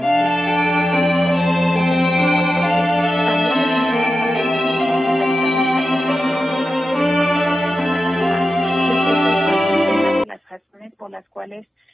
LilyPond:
<<
  \new Staff \with { instrumentName = "Violin" } { \time 4/4 \key f \major \tempo 4 = 70 f''16 a''16 g''4 a''8 g''4 f''8 e''8~ | e''8 g''8 e''8 f''8 \tuplet 3/2 { g''4 e''8 } d''8 c''8 | d''8 e''4 f''8 e''4 d''8 c''8 | }
  \new Staff \with { instrumentName = "Violin" } { \time 4/4 \key f \major a'4 d''8 c''8 c''4 a'4 | a'4 g'2 bes'4 | a'4 a'8 g'2~ g'8 | }
  \new Staff \with { instrumentName = "Viola" } { \time 4/4 \key f \major d'4 c'4 c'8 d'4. | c'8 bes8 c'2. | d'4 c'4 c'8 d'8 e'4 | }
  \new Staff \with { instrumentName = "Cello" } { \clef bass \time 4/4 \key f \major f,1 | e,1 | f,2. g,4 | }
>>